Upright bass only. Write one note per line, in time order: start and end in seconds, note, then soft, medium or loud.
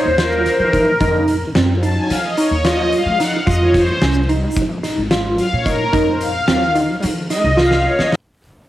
0.05 0.46 D#2 medium
0.59 0.90 F3 medium
1.01 1.42 F2 loud
1.56 1.97 F#2 medium
2.10 2.31 F3 loud
2.51 2.92 D#2 medium
3.06 3.37 F3 medium
3.47 3.88 F2 loud
4.02 4.43 C2 medium
4.57 4.77 F3 loud
4.98 5.39 G#1 medium
5.53 5.84 A#2 medium
5.93 6.35 F2 loud
6.48 6.90 D#2 medium
7.03 7.24 F3 loud
7.44 7.86 C2 medium
7.99 8.16 D#3 medium